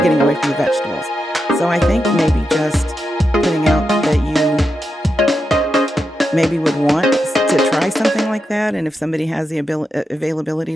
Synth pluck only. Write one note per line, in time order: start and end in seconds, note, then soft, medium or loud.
0.00 0.17 C#5 loud
0.67 0.82 C5 medium
1.49 1.68 G4 medium
1.82 2.02 C5 loud
2.51 2.66 A#4 medium
3.34 3.53 G#4 medium
3.66 3.87 F5 loud
4.36 4.51 D#5 medium
5.19 5.37 C#5 medium
5.51 5.71 D#5 loud
6.20 6.35 C#5 medium
7.03 7.22 C5 medium
7.35 7.56 D#5 loud
8.05 8.20 C#5 medium